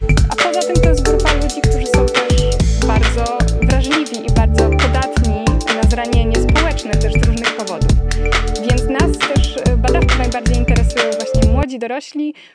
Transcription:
Already playing: synth stab B3 E4 F#4 A4, ambient pad A4 D5 F#5
0.09 fm bass G1, cabasa, claves
0.17 fm bass G1, finger snap, kick, open hi-hat, cabasa
0.31 closed hi-hat, cabasa
0.39 vibraphone D5, clap, cabasa
0.53 closed hi-hat, cabasa
0.61 vibraphone B4, open hi-hat, cabasa
0.75 fm bass E1, vibraphone B4, closed hi-hat, cabasa
0.83 fm bass E1, kick, cabasa, claves
0.97 closed hi-hat, cabasa
1.05 synth stab D4 F#4 G4 A4, finger snap, open hi-hat, cabasa
1.20 closed hi-hat, cabasa
1.27 clap, cabasa
1.42 closed hi-hat, cabasa
1.50 open hi-hat, cabasa
1.64 fm bass E1, vibraphone A4, finger snap, kick, closed hi-hat, cabasa
1.71 cabasa
1.86 vibraphone B4, closed hi-hat, cabasa
1.93 fm bass B1, synth stab D4 F#4 G4 A4, finger snap, kick, open hi-hat, cabasa, claves
2.07 closed hi-hat, cabasa
2.16 clap, cabasa
2.30 kick, closed hi-hat, cabasa
2.38 fm bass G1, open hi-hat, cabasa
2.52 fm bass E1, closed hi-hat, cabasa
2.60 fm bass A1, kick, closed hi-hat, crash
2.82 synth stab C4 G4 A4 B4, finger snap, open hi-hat
2.96 kick, claves
3.04 clap
3.18 closed hi-hat
3.24 ambient pad G5, open hi-hat
3.40 fm bass A1, finger snap, closed hi-hat
3.48 closed hi-hat
3.62 fm bass A1, claves
3.70 fm bass A1, finger snap, kick, open hi-hat
3.84 closed hi-hat
3.92 clap
4.06 closed hi-hat
4.14 open hi-hat
4.28 fm bass E1, closed hi-hat
4.36 fm bass D2, kick, closed hi-hat
4.58 synth stab D4 E4 G4 C5, finger snap, open hi-hat
4.72 claves
4.80 clap
4.95 closed hi-hat
5.02 open hi-hat
5.17 fm bass D2, finger snap, kick, closed hi-hat
5.24 closed hi-hat
5.47 fm bass A1, synth stab D4 E4 G4 C5, finger snap, kick, open hi-hat
5.61 closed hi-hat
5.69 clap
5.83 fm bass C2, kick, closed hi-hat
5.91 open hi-hat
6.05 closed hi-hat
6.13 fm bass G1, kick, closed hi-hat
6.35 synth stab B3 E4 F#4 A4, finger snap, open hi-hat
6.49 kick, claves
6.57 clap
6.71 closed hi-hat
6.79 open hi-hat
6.83 ambient pad F#5
6.93 fm bass G1, finger snap, closed hi-hat
7.01 closed hi-hat
7.15 fm bass G1, claves
7.23 fm bass G1, finger snap, kick, open hi-hat
7.37 closed hi-hat
7.45 clap
7.59 closed hi-hat
7.67 open hi-hat
7.81 fm bass E1, closed hi-hat
7.89 fm bass E1, kick, closed hi-hat
8.11 finger snap, open hi-hat
8.26 claves
8.33 clap
8.48 closed hi-hat
8.56 open hi-hat
8.70 fm bass E1, finger snap, kick, closed hi-hat
8.78 closed hi-hat
9.00 fm bass B1, synth stab D4 F#4 G4 A4, finger snap, kick, open hi-hat
9.14 closed hi-hat
9.22 clap
9.36 fm bass D1, kick, closed hi-hat
9.44 open hi-hat
9.58 closed hi-hat
9.66 fm bass A1, kick, closed hi-hat
9.88 synth stab C4 G4 A4 B4, finger snap, open hi-hat
10.02 kick, claves
10.10 clap
10.24 closed hi-hat
10.32 open hi-hat
10.46 fm bass A1, ambient pad G5, finger snap, closed hi-hat
10.54 closed hi-hat
10.68 fm bass A1, claves
10.76 fm bass A1, finger snap, kick, open hi-hat
10.90 closed hi-hat
10.98 vibraphone D5, clap
11.12 closed hi-hat
11.20 vibraphone C5, open hi-hat
11.34 fm bass E1, vibraphone C5, closed hi-hat
11.42 fm bass D2, kick, closed hi-hat

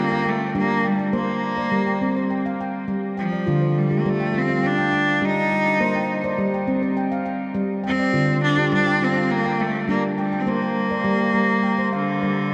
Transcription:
Already playing: handpan G3 F5 G5
0.00 cello A#3
0.12 handpan G5
0.25 cello A3, handpan G5
0.55 handpan G3 D4, cello A#3
0.85 cello G3, handpan G5
0.99 handpan G5
1.13 handpan A#3 C5, cello A#3
1.57 handpan C5 D5
1.71 handpan G3
1.86 handpan G5
2.01 handpan C4
2.17 handpan C5
2.30 handpan G5
2.46 handpan F5
2.61 handpan G5
2.88 handpan G3
3.17 cello F3, handpan G5
3.33 handpan D5
3.47 handpan D3 F4
3.62 handpan C5
3.78 cello G3
3.91 handpan F4 G4
4.00 cello A#3
4.06 handpan G3, cello A3
4.20 handpan G5
4.34 cello C4, handpan F4
4.50 handpan F5
4.63 cello D4, handpan G5
4.78 handpan G5
4.93 handpan G5
5.22 handpan G3 D4, cello D#4
5.51 handpan G5
5.66 handpan G5
5.80 handpan A#3 C5
5.95 handpan G5
6.24 handpan C5 D5
6.38 handpan G3
6.54 handpan G5
6.67 handpan C4
6.83 handpan C5
6.97 handpan G5
7.12 handpan F5
7.26 handpan G5
7.54 handpan G3
7.84 cello C4, handpan G5
7.99 handpan D5
8.13 handpan D3 F4
8.28 handpan C5
8.44 cello D4
8.57 handpan F4 G4
8.72 handpan G3, cello D4
8.87 handpan G5
9.01 cello C4, handpan F4
9.17 handpan F5
9.30 cello A#3, handpan G5
9.46 handpan G5
9.60 cello A3, handpan G5
9.87 handpan G3 D4, cello A#3
10.18 cello G3, handpan G5
10.32 handpan G5
10.41 cello C4
10.46 handpan A#3 C5, cello A#3
10.62 handpan G5
10.91 handpan C5 D5
11.04 handpan G3
11.20 handpan G5
11.34 handpan G3
11.63 handpan G5
11.78 handpan C5
11.93 cello D3, handpan F5
12.22 handpan G3 A#4

